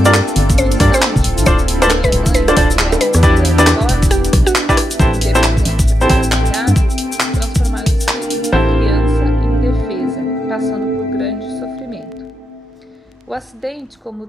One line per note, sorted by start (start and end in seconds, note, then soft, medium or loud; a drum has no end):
0.00 0.21 G2 medium
0.00 1.23 A#3 medium
0.00 1.25 A#3 medium
0.00 1.23 D4 medium
0.00 5.62 D4 medium
0.00 2.97 F4 medium
0.00 2.97 A4 medium
0.00 1.96 G5 medium
0.05 0.14 D4 loud
0.05 0.14 F4 medium
0.05 0.14 G4 medium
0.05 0.14 A#4 medium
0.05 0.14 D5 loud
0.05 cross-stick soft
0.05 closed hi-hat medium
0.05 shaker medium
0.14 clap loud
0.14 closed hi-hat medium
0.14 high bongo medium
0.14 shaker medium
0.28 shaker soft
0.36 0.76 G1 medium
0.36 open hi-hat loud
0.50 kick loud
0.50 closed hi-hat soft
0.50 shaker medium
0.58 0.76 C5 medium
0.58 closed hi-hat medium
0.58 shaker medium
0.72 closed hi-hat medium
0.72 shaker soft
0.80 0.90 G2 medium
0.80 0.89 D4 medium
0.80 0.89 F4 medium
0.80 0.89 G4 medium
0.80 0.89 A#4 medium
0.80 0.89 D5 medium
0.80 kick loud
0.80 cross-stick medium
0.80 open hi-hat loud
0.94 1.02 C5 medium
0.94 shaker medium
1.02 clap loud
1.02 closed hi-hat medium
1.02 shaker medium
1.16 1.22 F1 loud
1.16 kick medium
1.16 shaker soft
1.24 1.39 D1 medium
1.24 2.99 C4 medium
1.24 2.99 E4 medium
1.24 open hi-hat loud
1.38 1.44 A1 loud
1.38 open hi-hat medium
1.38 shaker medium
1.46 2.09 D1 loud
1.46 1.55 D4 medium
1.46 1.55 F4 medium
1.46 1.55 A4 medium
1.46 1.64 C5 loud
1.46 1.55 C5 medium
1.46 1.55 D5 medium
1.46 kick loud
1.46 closed hi-hat medium
1.46 shaker medium
1.59 shaker soft
1.68 open hi-hat loud
1.82 1.87 D4 loud
1.82 1.87 F4 medium
1.82 1.87 A4 medium
1.82 1.90 B4 medium
1.82 1.87 C5 medium
1.82 1.87 D5 loud
1.82 cross-stick soft
1.82 closed hi-hat medium
1.82 shaker medium
1.90 clap loud
1.90 closed hi-hat medium
1.90 high bongo medium
1.90 shaker medium
2.04 2.19 B4 loud
2.04 3.77 A5 medium
2.04 kick medium
2.04 shaker soft
2.12 2.53 D1 medium
2.12 open hi-hat loud
2.26 kick loud
2.26 closed hi-hat soft
2.26 shaker medium
2.34 2.52 B4 loud
2.34 closed hi-hat medium
2.34 shaker medium
2.48 2.55 D4 medium
2.48 2.55 F4 medium
2.48 2.55 A4 medium
2.48 2.55 C5 medium
2.48 2.55 D5 medium
2.48 cross-stick medium
2.48 closed hi-hat medium
2.48 high bongo medium
2.48 shaker soft
2.57 2.97 D1 loud
2.57 2.65 D4 medium
2.57 2.65 F4 medium
2.57 2.65 A4 medium
2.57 2.65 C5 medium
2.57 2.65 D5 loud
2.57 kick loud
2.57 open hi-hat loud
2.70 shaker medium
2.79 clap loud
2.79 closed hi-hat medium
2.79 shaker medium
2.92 high bongo medium
2.92 shaker soft
3.01 4.97 B3 medium
3.01 4.97 D4 medium
3.01 4.97 E4 medium
3.01 4.97 G4 medium
3.01 3.14 B4 medium
3.01 open hi-hat loud
3.13 3.74 E2 medium
3.13 cross-stick medium
3.13 shaker medium
3.19 3.32 D4 loud
3.19 3.32 E4 medium
3.19 3.32 G4 medium
3.19 5.62 B4 medium
3.19 3.32 B4 medium
3.19 3.32 D5 loud
3.19 kick loud
3.19 closed hi-hat medium
3.23 shaker medium
3.36 shaker soft
3.45 6.54 E5 medium
3.45 open hi-hat loud
3.58 3.67 D4 loud
3.58 3.67 E4 medium
3.58 3.67 G4 medium
3.58 3.67 B4 medium
3.58 3.67 D5 loud
3.58 cross-stick soft
3.58 closed hi-hat medium
3.58 shaker medium
3.67 clap loud
3.67 closed hi-hat medium
3.67 high bongo medium
3.67 shaker medium
3.81 kick medium
3.81 shaker soft
3.89 4.29 E1 medium
3.89 8.52 G5 medium
3.89 open hi-hat loud
4.03 kick loud
4.03 closed hi-hat soft
4.03 shaker medium
4.11 4.28 G4 medium
4.11 closed hi-hat medium
4.11 shaker medium
4.25 closed hi-hat medium
4.25 shaker soft
4.33 4.43 B1 medium
4.33 kick loud
4.33 cross-stick medium
4.33 open hi-hat loud
4.46 4.55 F#4 medium
4.46 shaker medium
4.55 clap loud
4.55 closed hi-hat medium
4.55 shaker medium
4.69 4.74 D4 loud
4.69 4.74 E4 medium
4.69 4.74 G4 medium
4.69 4.74 B4 medium
4.69 4.74 D5 loud
4.69 kick medium
4.69 shaker soft
4.77 cross-stick medium
4.77 open hi-hat loud
4.91 open hi-hat medium
4.91 shaker medium
4.99 5.62 A1 loud
4.99 5.08 C4 medium
4.99 7.35 C4 medium
4.99 5.08 E4 medium
4.99 5.08 G4 medium
4.99 5.08 A4 medium
4.99 5.08 C5 medium
4.99 kick loud
4.99 shaker medium
5.14 shaker soft
5.21 open hi-hat loud
5.35 5.41 C4 medium
5.35 5.41 E4 medium
5.35 5.41 G4 medium
5.35 5.41 A4 medium
5.35 5.41 C5 loud
5.35 shaker medium
5.43 clap loud
5.43 shaker medium
5.57 kick medium
5.57 shaker soft
5.65 6.06 A1 medium
5.65 open hi-hat loud
5.79 kick loud
5.79 shaker medium
5.88 shaker medium
6.01 6.08 C4 medium
6.01 6.08 E4 medium
6.01 6.08 G4 medium
6.01 6.08 A4 medium
6.01 6.08 C5 medium
6.01 shaker soft
6.10 6.50 A1 loud
6.10 6.18 C4 medium
6.10 6.18 E4 medium
6.10 6.18 G4 medium
6.10 6.18 A4 medium
6.10 6.18 C5 medium
6.10 kick loud
6.10 open hi-hat loud
6.23 shaker medium
6.32 clap loud
6.32 shaker medium
6.46 shaker soft
6.54 8.52 D4 medium
6.54 open hi-hat loud
6.67 6.73 G2 medium
6.67 8.52 A#4 medium
6.67 shaker medium
6.76 kick loud
6.76 shaker medium
6.90 shaker soft
6.98 open hi-hat loud
7.12 shaker medium
7.20 clap loud
7.20 shaker medium
7.34 kick medium
7.34 shaker soft
7.42 open hi-hat loud
7.55 kick loud
7.55 shaker medium
7.65 shaker medium
7.77 shaker soft
7.86 kick loud
7.86 open hi-hat loud
8.00 shaker medium
8.08 clap loud
8.22 shaker soft
8.30 open hi-hat loud
8.44 open hi-hat medium
8.44 shaker medium
8.52 9.81 A1 medium
8.52 11.67 C4 medium
8.52 11.67 E4 medium
8.52 11.67 G4 medium
8.52 11.67 A4 medium
8.52 11.67 C5 medium
8.61 11.75 A4 medium
8.68 11.82 E5 medium
8.73 11.87 G5 medium